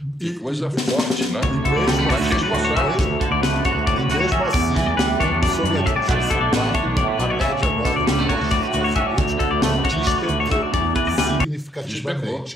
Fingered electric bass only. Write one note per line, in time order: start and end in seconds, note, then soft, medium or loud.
1.43 1.60 D2 medium
1.76 1.84 D2 medium
1.87 2.04 C#2 medium
2.20 2.37 D2 medium
2.53 2.70 D2 medium
2.99 3.16 D2 medium
3.31 3.39 D2 medium
3.42 3.59 C#2 medium
3.75 3.92 D2 medium
4.08 4.26 D2 medium
4.54 4.71 E2 medium
4.86 4.95 E2 medium
4.97 5.14 D2 medium
5.30 5.47 E2 medium
5.63 5.81 F#2 medium
6.09 6.26 B1 medium
6.41 6.50 B1 medium
6.52 6.69 A1 medium
6.85 7.03 B1 medium
7.19 7.36 B1 medium
7.63 7.80 D2 medium
7.96 8.05 D2 medium
8.07 8.24 C#2 medium
8.41 8.58 D2 medium
8.74 8.91 D2 medium
9.18 9.35 D2 medium
9.51 9.60 D2 medium
9.61 9.79 C#2 medium
9.96 10.13 D2 medium
10.29 10.46 D2 medium
10.73 10.91 E2 medium
11.07 11.15 E2 medium
11.17 11.34 D2 medium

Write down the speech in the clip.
que coisa e, forte, né? E mesmo Mas assim, responsável. Mesmo, é, e mesmo assim, com, sob a administração Biden, a média móvel de mortes dos Estados Unidos despencou significativamente.